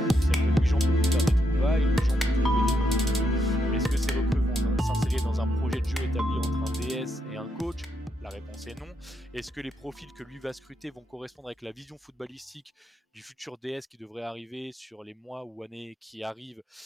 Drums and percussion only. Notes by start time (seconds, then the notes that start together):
0.10 kick, closed hi-hat, open hi-hat
0.22 closed hi-hat
0.34 finger snap, closed hi-hat
0.57 kick
0.81 closed hi-hat
1.04 closed hi-hat
1.12 closed hi-hat
1.20 closed hi-hat
1.27 kick, closed hi-hat
1.98 kick, cross-stick, closed hi-hat
2.09 closed hi-hat
2.21 finger snap, closed hi-hat
2.68 closed hi-hat
2.92 closed hi-hat
2.99 closed hi-hat
3.07 closed hi-hat
3.15 closed hi-hat
3.85 kick, cross-stick, closed hi-hat
3.91 closed hi-hat
3.97 closed hi-hat
4.03 closed hi-hat
4.09 finger snap, closed hi-hat
4.32 kick
4.56 closed hi-hat
4.79 kick, closed hi-hat
4.87 closed hi-hat
4.95 closed hi-hat
5.02 kick, closed hi-hat
5.10 closed hi-hat
5.18 closed hi-hat
5.73 kick, cross-stick, closed hi-hat
5.84 closed hi-hat
5.96 finger snap, closed hi-hat
6.43 closed hi-hat
6.67 closed hi-hat
6.74 closed hi-hat
6.82 closed hi-hat
6.90 closed hi-hat
7.60 kick, closed hi-hat, open hi-hat
7.72 closed hi-hat
7.84 finger snap, closed hi-hat
8.07 kick
8.31 closed hi-hat
8.54 closed hi-hat
8.62 closed hi-hat
8.70 closed hi-hat
8.77 kick, closed hi-hat
9.48 kick, cross-stick, closed hi-hat
9.59 closed hi-hat
9.71 finger snap, closed hi-hat
10.18 closed hi-hat
10.41 closed hi-hat
10.49 closed hi-hat
10.57 closed hi-hat
10.65 closed hi-hat
11.35 kick, cross-stick, closed hi-hat
11.41 closed hi-hat
11.47 closed hi-hat
11.53 closed hi-hat
11.59 finger snap, closed hi-hat
11.82 kick
12.06 closed hi-hat
12.29 kick, closed hi-hat
12.37 closed hi-hat
12.44 closed hi-hat
12.52 closed hi-hat
12.60 closed hi-hat
12.68 closed hi-hat